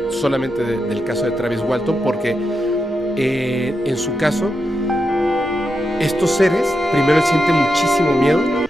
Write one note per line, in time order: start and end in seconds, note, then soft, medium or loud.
0.00 5.77 G#3 medium
0.00 8.66 F4 medium
0.00 3.91 G#4 medium
0.00 3.92 A#4 medium
0.35 3.92 D#5 medium
3.94 4.54 B3 medium
4.52 5.09 C4 medium
4.52 8.54 B4 medium
4.90 7.37 G5 medium
5.08 5.67 D4 medium
5.66 6.23 D#4 medium
5.76 8.66 G4 medium
6.00 8.66 D5 medium
6.24 8.55 F4 loud
7.34 8.44 D4 medium
8.21 8.66 B3 medium
8.54 8.66 D4 loud
8.54 8.66 A#4 medium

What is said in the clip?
solamente del caso de Travis Walton, porque eh, en su caso, estos seres, primero él siente muchísimo miedo,